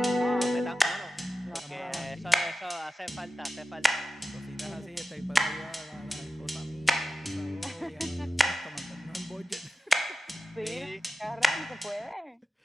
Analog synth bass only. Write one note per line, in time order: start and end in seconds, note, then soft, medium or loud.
0.04 1.14 G1 loud
1.18 1.47 B1 medium
1.75 1.83 A1 soft
1.94 2.38 A1 medium
3.08 4.18 D2 loud
4.22 4.80 C#2 medium
4.98 5.05 B1 soft
5.17 5.31 B1 medium
5.35 5.65 C#2 medium
5.92 6.13 C#2 medium
6.12 7.22 D#2 loud
7.25 7.55 G2 medium
7.82 7.90 F2 medium
8.01 8.45 F2 medium
8.77 9.36 A#1 loud
10.29 10.88 A1 loud
11.05 11.13 G1 soft
11.24 11.45 G1 medium
11.43 11.72 A1 medium
12.00 12.13 F1 medium